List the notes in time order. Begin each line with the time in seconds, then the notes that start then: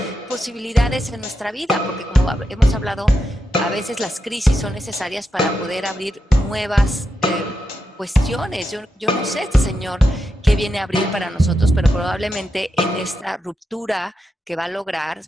0.30 closed hi-hat
0.76 kick, closed hi-hat
1.23 closed hi-hat
1.70 cross-stick, closed hi-hat
2.15 kick, closed hi-hat
2.62 kick, closed hi-hat
3.08 kick, closed hi-hat
3.54 cross-stick, closed hi-hat
4.00 closed hi-hat
4.46 kick, closed hi-hat
4.93 closed hi-hat
5.39 cross-stick, closed hi-hat
5.85 closed hi-hat
6.31 kick, closed hi-hat
6.78 kick, closed hi-hat
7.23 cross-stick, closed hi-hat
7.69 closed hi-hat
8.15 kick, closed hi-hat
8.62 closed hi-hat
9.08 cross-stick, closed hi-hat
9.54 kick, closed hi-hat
10.01 kick, closed hi-hat
10.47 kick, closed hi-hat
10.94 snare
11.40 mid tom
11.63 floor tom
11.86 kick, closed hi-hat
12.32 closed hi-hat
12.78 cross-stick, closed hi-hat